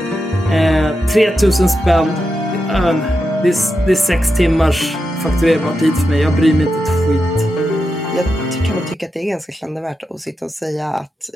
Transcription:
Already playing: felt piano A#2 D3 D#3 G3, ambient pad A#3 F4 G4
0.00 felt piano A#3
0.11 felt piano G3
0.32 analog synth bass G2, felt piano A#2
0.46 analog synth bass G2, felt piano A#2
0.67 analog synth bass C2, felt piano D#4
0.80 felt piano A#2, ambient pad C3, soft synth lead D#5
1.01 analog synth bass C2
1.18 ambient pad G3
1.36 analog synth bass C2, felt piano C3
1.49 soft synth lead G5
1.55 ambient pad D#4
1.83 analog synth bass D#2
2.05 felt piano D#3
2.18 felt piano G3, soft synth lead F5
2.52 felt piano G3, soft synth lead G5
2.74 analog synth bass G1, felt piano A#2
2.87 felt piano C3, soft synth lead D#5
3.08 analog synth bass C2
3.21 felt piano D#3
3.56 felt piano A2, soft synth lead D5
3.73 analog synth bass A#1, ambient pad D4
3.90 ambient pad F3
3.94 ambient pad C4
4.12 analog synth bass A#1, felt piano A#2
4.59 analog synth bass D2
4.81 felt piano D3
4.94 felt piano F3
5.28 analog synth bass A#1, felt piano F3
5.50 felt piano A2
5.63 felt piano A#2
5.97 analog synth bass F2, felt piano D3
6.32 felt piano A2
6.53 analog synth bass F2
6.66 soft synth lead A4
6.88 analog synth bass F2, felt piano C3
6.92 ambient pad G4 A4
7.35 analog synth bass A2
7.57 felt piano D#3
7.70 felt piano F3, soft synth lead G4
8.04 felt piano F3
8.26 analog synth bass C2, felt piano A2
8.39 felt piano C3
8.60 analog synth bass F2
8.73 felt piano D#3

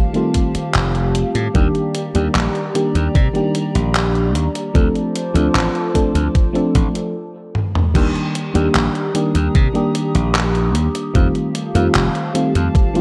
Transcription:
Already playing: fm electric piano C4 F4, ambient pad G4 F5 A5
0.13 fm electric piano D#3 G3 A3 C4 F4, closed hi-hat
0.34 kick, closed hi-hat
0.55 muted slap bass stroke, closed hi-hat
0.75 slap bass F1, clap, closed hi-hat
0.95 closed hi-hat
1.15 closed hi-hat
1.35 slap bass A2, closed hi-hat
1.54 slap bass D#2, fm electric piano D#3 G3 A#3 D4 G4, ambient pad D5 A#5, kick, closed hi-hat
1.75 closed hi-hat
1.95 closed hi-hat
2.14 slap bass D#2, fm electric piano D#3 G3 A#3 D4 G4, closed hi-hat
2.35 slap bass A#1, clap, closed hi-hat
2.55 closed hi-hat
2.74 fm electric piano D#3 G3 A#3 D4 G4, closed hi-hat
2.95 slap bass D#2, closed hi-hat
3.15 slap bass C3, kick, closed hi-hat
3.33 fm electric piano D#3 G3 A#3 D4 G4, closed hi-hat
3.55 closed hi-hat
3.75 slap bass A#1, closed hi-hat
3.95 clap, closed hi-hat
4.15 closed hi-hat
4.35 slap bass D#2, closed hi-hat
4.55 closed hi-hat
4.74 slap bass D2, fm electric piano F3 A3 C4 D4 A4, ambient pad F4 C5 A5 D6, kick, closed hi-hat
4.95 closed hi-hat
5.16 closed hi-hat
5.34 slap bass D2, fm electric piano F3 A3 C4 D4 A4, closed hi-hat
5.55 slap bass A1, clap, closed hi-hat
5.75 closed hi-hat
5.94 fm electric piano F3 A3 C4 D4 A4, kick, closed hi-hat
6.15 slap bass D2, closed hi-hat
6.35 kick, closed hi-hat
6.53 fm electric piano F3 A3 C4 D4 A4, closed hi-hat
6.75 slap bass A1, kick, closed hi-hat
6.95 closed hi-hat
7.55 high tom
7.75 mid tom
7.94 slap bass D#2, fm electric piano D#3 G3 A#3 D4 G4, ambient pad D4 G4 A#5 D#6, kick, closed hi-hat, crash
8.15 closed hi-hat
8.35 closed hi-hat
8.54 slap bass D#2, fm electric piano D#3 G3 A#3 D4 G4, closed hi-hat
8.75 slap bass A#1, clap, closed hi-hat
8.95 closed hi-hat
9.14 fm electric piano D#3 G3 A#3 D4 G4, closed hi-hat
9.35 slap bass D#2, closed hi-hat
9.55 slap bass C3, kick, closed hi-hat
9.73 fm electric piano D#3 G3 A#3 D4 G4, closed hi-hat
9.95 closed hi-hat
10.15 slap bass A#1, closed hi-hat
10.35 clap, closed hi-hat
10.55 closed hi-hat
10.75 slap bass D#2, closed hi-hat
10.95 closed hi-hat
11.14 slap bass F2, fm electric piano D#3 G3 A3 C4 F4, ambient pad F5 A5, kick, closed hi-hat
11.35 closed hi-hat
11.55 closed hi-hat
11.74 slap bass F2, fm electric piano D#3 G3 A3 C4 F4, closed hi-hat
11.95 slap bass F1, clap, closed hi-hat
12.15 closed hi-hat
12.34 fm electric piano D#3 G3 A3 C4 F4, closed hi-hat
12.55 slap bass F2, closed hi-hat
12.75 kick, closed hi-hat
12.94 fm electric piano D#3 G3 A3 C4 F4, closed hi-hat

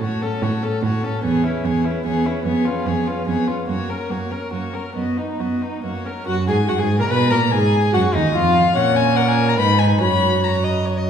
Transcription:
0.01 cello A2, viola A3, violin F#4 C#5
0.22 viola C#4, violin A4
0.43 cello A2, viola A3, violin F#4 C#5
0.62 viola C#4, violin A4
0.83 cello A2, viola A3, violin F#4 C#5
1.03 viola C#4, violin A4
1.24 cello E2, viola B3, violin G#4 C#5
1.44 viola C#4, violin E4 B4
1.64 cello E2, viola B3, violin G#4 C#5
1.85 viola C#4, violin E4 B4
2.05 cello E2, viola B3, violin G#4 C#5
2.25 viola C#4, violin E4 B4
2.45 cello F2, viola B3, violin G#4 C#5
2.65 viola C#4, violin F4 B4
2.86 cello F2, viola B3, violin G#4 C#5
3.07 viola C#4, violin F4 B4
3.27 cello F2, viola B3, violin G#4 C#5
3.48 viola C#4, violin F4 B4
3.68 cello F#2, viola A#3, violin F#4 C#5
3.89 viola C#4, violin A#4
4.09 cello F#2, viola A#3, violin F#4 C#5
4.31 viola C#4, violin A#4
4.52 cello F#2, viola A#3, violin F#4 C#5
4.74 viola C#4, violin A#4
4.95 cello F#2, viola B3, violin F#4 D#5
5.18 viola D#4, violin D#4 B4
5.40 cello F#2, viola B3, violin F#4 D#5
5.61 viola D#4, violin D#4 B4
5.83 cello F#2, viola A#3, violin F#4 C#5
6.05 viola C#4, violin A#4
6.27 cello F#2, viola F#4, violin F#4 F#5
6.48 cello G#2, viola G#4, violin G#4 G#5
6.68 cello F#2, viola F#4, violin F#4 F#5
6.79 cello G#2, viola G#4, violin G#4 G#5
6.99 cello A#2, viola A#4, violin A#4 A#5
7.09 cello B2, viola B4, violin B4 B5
7.30 cello A#2, viola A#4, violin A#4 A#5
7.51 cello G#2, viola G#4, violin G#4 G#5
7.93 cello F#2, viola F#4, violin F#4 F#5
8.14 cello D#2, viola D#4, violin D#4 D#5
8.35 cello F2, viola F4, violin F4 F5
8.76 cello A#2, viola C#4, violin C#5 F#5
8.96 violin G#5
9.16 violin A#4 F#5
9.28 violin G#5
9.49 violin A#5
9.58 cello G#2, viola D#4, violin B4 B5
9.79 violin G#5
10.01 cello F#2, viola F#4, violin C#5 B5
10.43 violin C#5 A#5
10.64 violin D#5
10.86 violin C#5
10.98 violin D#5

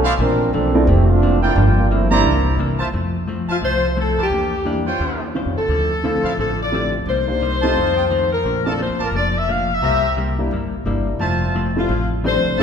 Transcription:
Already playing: upright bass B1
0.04 trumpet section E4 C5 D5 F5
0.18 upright bass A#1, hollow-body jazz guitar A#2 E3 A3 D4, trombone section F3 C4 D4 A#4
0.53 upright bass B1, hollow-body jazz guitar A#2 E3 A3 D4, trombone section F3 C4 D4 A4
0.74 upright piano F3 A3 C4 D4 E4
0.87 upright bass F1, hollow-body jazz guitar A#2 E3 A3 D4, trombone section E3 A3 C4 G4
1.09 trombone section A3 C4 D4 F4
1.22 hollow-body jazz guitar A#2 E3 A3 D4
1.42 trombone section A3 C4 D4 E4, trumpet section F4 A#4 D5 G5
1.55 upright bass G1, hollow-body jazz guitar G2 F3 A#3 D4, trombone section F3 G3 A#3 D4
1.77 trombone section G3 A#3 D4 F4
1.90 hollow-body jazz guitar G2 F3 A#3 D4, trombone section F3 A3 C4 E4
2.10 upright piano G3 A#3 C4 D4 E4, trombone section G3 A#3 D4 E4, trumpet section E4 C5 D5 A#5
2.24 upright bass C2, hollow-body jazz guitar C3 E3 A#3 D4
2.58 upright bass C3, hollow-body jazz guitar C3 E3 A#3 D4
2.79 trumpet section F4 C5 E5 A5
2.93 upright bass F2, hollow-body jazz guitar F3 A3 C4 E4
3.28 hollow-body jazz guitar F3 A3 C4 E4
3.48 trumpet section F4 C5 E5 A5, saxophone section F4, muted upright bass stroke
3.61 upright bass C2, hollow-body jazz guitar F3 A3 C4 E4, saxophone section C5
3.97 hollow-body jazz guitar F3 A3 C4 E4, saxophone section A4
4.17 upright bass F2, trumpet section E4 A#4 D5 A5
4.23 saxophone section G4
4.30 upright bass E2, hollow-body jazz guitar E3 A#3 D4 G4
4.65 hollow-body jazz guitar E3 A#3 D4 G4, upright piano G3 A#3 D4 E4
4.86 trumpet section F4 C5 C#5 G5
5.00 upright bass D#2, hollow-body jazz guitar D#3 C#4 G4 C5
5.34 hollow-body jazz guitar D#3 C#4 G4 C5, upright piano G3 C4 C#4 F4
5.46 upright bass F2
5.58 upright bass C#2, saxophone section A4
5.68 upright bass D2, hollow-body jazz guitar D3 F3 C4 E4
6.03 hollow-body jazz guitar D3 F3 C4 E4, upright piano A3 C4 E4 F4
6.23 upright bass A2, trumpet section E4 C5 D5 F5
6.37 upright bass A1, hollow-body jazz guitar D3 F3 C4 E4, saxophone section A4
6.63 saxophone section D5
6.72 hollow-body jazz guitar D3 F3 C4 E4, upright piano A3 C4 E4 G4
7.06 upright bass C2, hollow-body jazz guitar C3 G3 A#3 D#4, saxophone section C5
7.28 upright piano A#3 D4 D#4 G4
7.41 hollow-body jazz guitar C3 G3 A#3 D#4
7.61 upright piano A3 C4 D#4 G4, trumpet section F4 C5 D#5 A5
7.75 upright bass F2, hollow-body jazz guitar F2 D#3 A3 C4
7.96 trumpet section F4 C5 D#5 G5
8.10 hollow-body jazz guitar F2 D#3 A3 C4
8.33 saxophone section A#4
8.43 upright bass A#1, hollow-body jazz guitar A#2 F3 A3 D4
8.65 upright piano A3 C4 D4 F4, trumpet section F4 A#4 D5 A5
8.69 saxophone section A4
8.79 hollow-body jazz guitar A#2 F3 A3 D4, saxophone section C5
8.89 upright bass D2
8.99 upright bass A1, trumpet section F4 A#4 D5 A5
9.04 saxophone section A#4
9.11 upright bass F1, hollow-body jazz guitar A#2 F3
9.15 hollow-body jazz guitar A3 D4, saxophone section D5
9.38 saxophone section E5
9.48 hollow-body jazz guitar A#2 F3 A3 D4, saxophone section F5
9.74 saxophone section E5
9.81 upright bass C2, hollow-body jazz guitar C3 G3 A#3 E4, trumpet section G4 C5 E5 A#5
10.17 hollow-body jazz guitar C3 G3 A#3 E4
10.39 upright piano G3 A#3 D4 E4
10.51 upright bass G1, hollow-body jazz guitar C3 G3 A#3 E4
10.85 upright bass G1, hollow-body jazz guitar C3 G3 A#3 E4, upright piano G3 A#3 D4 E4
11.19 upright bass F1, hollow-body jazz guitar F3 A3 C4 E4, trumpet section F4 C5 E5 A5
11.55 hollow-body jazz guitar F3 A3 C4 E4
11.76 upright piano G3 A3 C4 E4, saxophone section F4
11.89 upright bass A1, hollow-body jazz guitar F3 A3 C4 E4
12.24 hollow-body jazz guitar F3 A3 C4 E4, upright piano G3 A3 C4 D4, saxophone section C5
12.44 upright bass C2
12.57 upright bass F1, hollow-body jazz guitar F3 A3, upright piano G3 A3, trumpet section F4 C5 E5 A5

